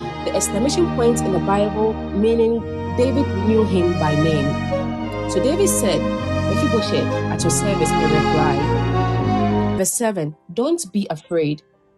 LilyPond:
<<
  \new Staff \with { instrumentName = "Violin section" } { \time 4/4 \key ees \mixolydian \tempo 4 = 98 ees''4 ees''2~ ees''8 r8 | \key aes \mixolydian ees''2 ges''4 ges''4 | f''8 ees''8 ees''2 aes''4 | aes''2 bes''4 ges''4 | }
  \new Staff \with { instrumentName = "Violin section" } { \time 4/4 \key ees \mixolydian aes'4 g'2~ g'8 r8 | \key aes \mixolydian bes'2 ees''4. des''8 | c''2 ees''4. c''8 | aes'2 bes'16 aes'16 ges'8 ges'16 f'16 ees'8 | }
  \new Staff \with { instrumentName = "Viola section" } { \time 4/4 \key ees \mixolydian << { ees'4 ees'2~ ees'8 r8 | \key aes \mixolydian ees'8 f'8 ges'8 des'8 ees'2~ | ees'2 ees'4 c'4 | f'2 ges'4 aes'4 | } \\ { bes4 bes2~ bes8 r8 | bes2 ges8 aes8 bes8 bes8 | aes4 aes8 bes8 c'8 bes8 aes4 | des'2 des'4 c'4 | } >> }
  \new Staff \with { instrumentName = "Cello section" } { \clef bass \time 4/4 \key ees \mixolydian ees,2.~ ees,8 r8 | \key aes \mixolydian ges,1 | aes,2 ges,4 aes,4 | f,2 bes,4 aes,4 | }
  \new Staff \with { instrumentName = "Double bass section" } { \clef bass \time 4/4 \key ees \mixolydian ees,2.~ ees,8 r8 | \key aes \mixolydian ges,,1 | aes,,2 ges,,4 aes,,4 | f,,2 bes,,4 aes,,4 | }
>>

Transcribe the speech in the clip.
The exclamation point in the Bible meaning David knew him by name. So David said, Mephibosheth, at your service, he replied. Verse 7 Don't be afraid.